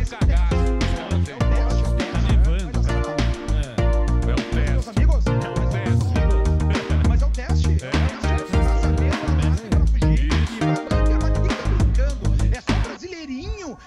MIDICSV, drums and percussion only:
0, 0, Header, 1, 2, 480
1, 0, Start_track
1, 0, Key_signature, -3, "major"
1, 0, Tempo, 594059
1, 1135, Time_signature, 4, 2, 24, 8
1, 10477, End_track
2, 0, Start_track
2, 0, Title_t, "Drums"
2, 56, Note_on_c, 9, 42, 52
2, 137, Note_off_c, 9, 42, 0
2, 173, Note_on_c, 9, 36, 98
2, 175, Note_on_c, 9, 42, 72
2, 254, Note_off_c, 9, 36, 0
2, 256, Note_off_c, 9, 42, 0
2, 296, Note_on_c, 9, 42, 51
2, 377, Note_off_c, 9, 42, 0
2, 414, Note_on_c, 9, 42, 69
2, 416, Note_on_c, 9, 36, 77
2, 495, Note_off_c, 9, 42, 0
2, 497, Note_off_c, 9, 36, 0
2, 537, Note_on_c, 9, 42, 58
2, 617, Note_off_c, 9, 42, 0
2, 654, Note_on_c, 9, 38, 120
2, 654, Note_on_c, 9, 42, 66
2, 735, Note_off_c, 9, 38, 0
2, 735, Note_off_c, 9, 42, 0
2, 777, Note_on_c, 9, 42, 58
2, 858, Note_off_c, 9, 42, 0
2, 896, Note_on_c, 9, 42, 73
2, 976, Note_off_c, 9, 42, 0
2, 1015, Note_on_c, 9, 42, 62
2, 1095, Note_off_c, 9, 42, 0
2, 1135, Note_on_c, 9, 36, 121
2, 1135, Note_on_c, 9, 42, 73
2, 1216, Note_off_c, 9, 36, 0
2, 1216, Note_off_c, 9, 42, 0
2, 1257, Note_on_c, 9, 42, 60
2, 1337, Note_off_c, 9, 42, 0
2, 1376, Note_on_c, 9, 42, 74
2, 1457, Note_off_c, 9, 42, 0
2, 1493, Note_on_c, 9, 42, 46
2, 1574, Note_off_c, 9, 42, 0
2, 1615, Note_on_c, 9, 38, 110
2, 1616, Note_on_c, 9, 42, 70
2, 1695, Note_off_c, 9, 38, 0
2, 1697, Note_off_c, 9, 42, 0
2, 1736, Note_on_c, 9, 42, 47
2, 1817, Note_off_c, 9, 42, 0
2, 1853, Note_on_c, 9, 36, 90
2, 1855, Note_on_c, 9, 42, 73
2, 1934, Note_off_c, 9, 36, 0
2, 1935, Note_off_c, 9, 42, 0
2, 1976, Note_on_c, 9, 42, 50
2, 2057, Note_off_c, 9, 42, 0
2, 2095, Note_on_c, 9, 42, 73
2, 2176, Note_off_c, 9, 42, 0
2, 2216, Note_on_c, 9, 42, 52
2, 2297, Note_off_c, 9, 42, 0
2, 2334, Note_on_c, 9, 42, 72
2, 2415, Note_off_c, 9, 42, 0
2, 2456, Note_on_c, 9, 42, 57
2, 2537, Note_off_c, 9, 42, 0
2, 2573, Note_on_c, 9, 38, 114
2, 2574, Note_on_c, 9, 42, 65
2, 2654, Note_off_c, 9, 38, 0
2, 2654, Note_off_c, 9, 42, 0
2, 2697, Note_on_c, 9, 42, 58
2, 2778, Note_off_c, 9, 42, 0
2, 2815, Note_on_c, 9, 42, 76
2, 2896, Note_off_c, 9, 42, 0
2, 2934, Note_on_c, 9, 42, 65
2, 3015, Note_off_c, 9, 42, 0
2, 3055, Note_on_c, 9, 36, 115
2, 3055, Note_on_c, 9, 42, 75
2, 3136, Note_off_c, 9, 36, 0
2, 3136, Note_off_c, 9, 42, 0
2, 3176, Note_on_c, 9, 42, 61
2, 3256, Note_off_c, 9, 42, 0
2, 3295, Note_on_c, 9, 42, 74
2, 3376, Note_off_c, 9, 42, 0
2, 3412, Note_on_c, 9, 42, 46
2, 3493, Note_off_c, 9, 42, 0
2, 3534, Note_on_c, 9, 38, 109
2, 3535, Note_on_c, 9, 42, 67
2, 3615, Note_off_c, 9, 38, 0
2, 3616, Note_off_c, 9, 42, 0
2, 3655, Note_on_c, 9, 42, 48
2, 3736, Note_off_c, 9, 42, 0
2, 3774, Note_on_c, 9, 42, 75
2, 3855, Note_off_c, 9, 42, 0
2, 3895, Note_on_c, 9, 42, 51
2, 3976, Note_off_c, 9, 42, 0
2, 4013, Note_on_c, 9, 36, 98
2, 4014, Note_on_c, 9, 42, 72
2, 4014, Note_on_c, 9, 48, 59
2, 4094, Note_off_c, 9, 36, 0
2, 4095, Note_off_c, 9, 42, 0
2, 4095, Note_off_c, 9, 48, 0
2, 4135, Note_on_c, 9, 42, 52
2, 4216, Note_off_c, 9, 42, 0
2, 4253, Note_on_c, 9, 42, 71
2, 4254, Note_on_c, 9, 47, 68
2, 4334, Note_off_c, 9, 42, 0
2, 4335, Note_off_c, 9, 47, 0
2, 4376, Note_on_c, 9, 42, 58
2, 4456, Note_off_c, 9, 42, 0
2, 4493, Note_on_c, 9, 42, 66
2, 4494, Note_on_c, 9, 45, 85
2, 4574, Note_off_c, 9, 42, 0
2, 4575, Note_off_c, 9, 45, 0
2, 4614, Note_on_c, 9, 45, 78
2, 4616, Note_on_c, 9, 42, 58
2, 4695, Note_off_c, 9, 45, 0
2, 4697, Note_off_c, 9, 42, 0
2, 4734, Note_on_c, 9, 43, 97
2, 4735, Note_on_c, 9, 46, 74
2, 4815, Note_off_c, 9, 43, 0
2, 4816, Note_off_c, 9, 46, 0
2, 4854, Note_on_c, 9, 42, 63
2, 4854, Note_on_c, 9, 43, 93
2, 4935, Note_off_c, 9, 42, 0
2, 4935, Note_off_c, 9, 43, 0
2, 4975, Note_on_c, 9, 36, 121
2, 4975, Note_on_c, 9, 42, 77
2, 5055, Note_off_c, 9, 42, 0
2, 5056, Note_off_c, 9, 36, 0
2, 5095, Note_on_c, 9, 42, 62
2, 5176, Note_off_c, 9, 42, 0
2, 5215, Note_on_c, 9, 42, 73
2, 5295, Note_off_c, 9, 42, 0
2, 5332, Note_on_c, 9, 42, 47
2, 5413, Note_off_c, 9, 42, 0
2, 5454, Note_on_c, 9, 38, 115
2, 5454, Note_on_c, 9, 39, 91
2, 5455, Note_on_c, 9, 42, 71
2, 5534, Note_off_c, 9, 38, 0
2, 5534, Note_off_c, 9, 39, 0
2, 5536, Note_off_c, 9, 42, 0
2, 5575, Note_on_c, 9, 42, 49
2, 5656, Note_off_c, 9, 42, 0
2, 5692, Note_on_c, 9, 36, 93
2, 5694, Note_on_c, 9, 42, 75
2, 5773, Note_off_c, 9, 36, 0
2, 5775, Note_off_c, 9, 42, 0
2, 5816, Note_on_c, 9, 42, 50
2, 5896, Note_off_c, 9, 42, 0
2, 5934, Note_on_c, 9, 42, 72
2, 6015, Note_off_c, 9, 42, 0
2, 6056, Note_on_c, 9, 42, 53
2, 6137, Note_off_c, 9, 42, 0
2, 6173, Note_on_c, 9, 42, 73
2, 6254, Note_off_c, 9, 42, 0
2, 6296, Note_on_c, 9, 42, 60
2, 6377, Note_off_c, 9, 42, 0
2, 6413, Note_on_c, 9, 38, 116
2, 6413, Note_on_c, 9, 39, 98
2, 6413, Note_on_c, 9, 42, 66
2, 6494, Note_off_c, 9, 38, 0
2, 6494, Note_off_c, 9, 39, 0
2, 6494, Note_off_c, 9, 42, 0
2, 6536, Note_on_c, 9, 42, 58
2, 6617, Note_off_c, 9, 42, 0
2, 6655, Note_on_c, 9, 42, 76
2, 6736, Note_off_c, 9, 42, 0
2, 6774, Note_on_c, 9, 42, 64
2, 6855, Note_off_c, 9, 42, 0
2, 6895, Note_on_c, 9, 36, 118
2, 6895, Note_on_c, 9, 42, 76
2, 6975, Note_off_c, 9, 42, 0
2, 6976, Note_off_c, 9, 36, 0
2, 7016, Note_on_c, 9, 42, 61
2, 7096, Note_off_c, 9, 42, 0
2, 7135, Note_on_c, 9, 42, 76
2, 7216, Note_off_c, 9, 42, 0
2, 7252, Note_on_c, 9, 42, 47
2, 7333, Note_off_c, 9, 42, 0
2, 7374, Note_on_c, 9, 38, 113
2, 7374, Note_on_c, 9, 39, 92
2, 7375, Note_on_c, 9, 42, 70
2, 7455, Note_off_c, 9, 38, 0
2, 7455, Note_off_c, 9, 39, 0
2, 7456, Note_off_c, 9, 42, 0
2, 7495, Note_on_c, 9, 42, 48
2, 7576, Note_off_c, 9, 42, 0
2, 7614, Note_on_c, 9, 42, 76
2, 7695, Note_off_c, 9, 42, 0
2, 7736, Note_on_c, 9, 42, 53
2, 7817, Note_off_c, 9, 42, 0
2, 7853, Note_on_c, 9, 36, 99
2, 7855, Note_on_c, 9, 42, 76
2, 7934, Note_off_c, 9, 36, 0
2, 7936, Note_off_c, 9, 42, 0
2, 7976, Note_on_c, 9, 42, 52
2, 8057, Note_off_c, 9, 42, 0
2, 8094, Note_on_c, 9, 42, 74
2, 8096, Note_on_c, 9, 36, 81
2, 8175, Note_off_c, 9, 42, 0
2, 8177, Note_off_c, 9, 36, 0
2, 8216, Note_on_c, 9, 42, 58
2, 8297, Note_off_c, 9, 42, 0
2, 8333, Note_on_c, 9, 38, 122
2, 8333, Note_on_c, 9, 39, 99
2, 8334, Note_on_c, 9, 42, 66
2, 8414, Note_off_c, 9, 38, 0
2, 8414, Note_off_c, 9, 39, 0
2, 8415, Note_off_c, 9, 42, 0
2, 8457, Note_on_c, 9, 42, 58
2, 8538, Note_off_c, 9, 42, 0
2, 8575, Note_on_c, 9, 42, 74
2, 8656, Note_off_c, 9, 42, 0
2, 8694, Note_on_c, 9, 42, 67
2, 8775, Note_off_c, 9, 42, 0
2, 8815, Note_on_c, 9, 36, 115
2, 8815, Note_on_c, 9, 42, 77
2, 8896, Note_off_c, 9, 36, 0
2, 8896, Note_off_c, 9, 42, 0
2, 8936, Note_on_c, 9, 42, 61
2, 9017, Note_off_c, 9, 42, 0
2, 9055, Note_on_c, 9, 42, 76
2, 9136, Note_off_c, 9, 42, 0
2, 9172, Note_on_c, 9, 42, 47
2, 9253, Note_off_c, 9, 42, 0
2, 9294, Note_on_c, 9, 38, 112
2, 9294, Note_on_c, 9, 39, 95
2, 9295, Note_on_c, 9, 42, 70
2, 9375, Note_off_c, 9, 38, 0
2, 9375, Note_off_c, 9, 39, 0
2, 9376, Note_off_c, 9, 42, 0
2, 9416, Note_on_c, 9, 42, 49
2, 9496, Note_off_c, 9, 42, 0
2, 9533, Note_on_c, 9, 36, 94
2, 9535, Note_on_c, 9, 42, 78
2, 9614, Note_off_c, 9, 36, 0
2, 9616, Note_off_c, 9, 42, 0
2, 9656, Note_on_c, 9, 42, 53
2, 9737, Note_off_c, 9, 42, 0
2, 9775, Note_on_c, 9, 42, 75
2, 9856, Note_off_c, 9, 42, 0
2, 9897, Note_on_c, 9, 42, 52
2, 9977, Note_off_c, 9, 42, 0
2, 10014, Note_on_c, 9, 42, 72
2, 10095, Note_off_c, 9, 42, 0
2, 10137, Note_on_c, 9, 42, 59
2, 10217, Note_off_c, 9, 42, 0
2, 10254, Note_on_c, 9, 38, 119
2, 10254, Note_on_c, 9, 39, 96
2, 10254, Note_on_c, 9, 42, 67
2, 10335, Note_off_c, 9, 38, 0
2, 10335, Note_off_c, 9, 39, 0
2, 10335, Note_off_c, 9, 42, 0
2, 10377, Note_on_c, 9, 42, 60
2, 10458, Note_off_c, 9, 42, 0
2, 10477, End_track
0, 0, End_of_file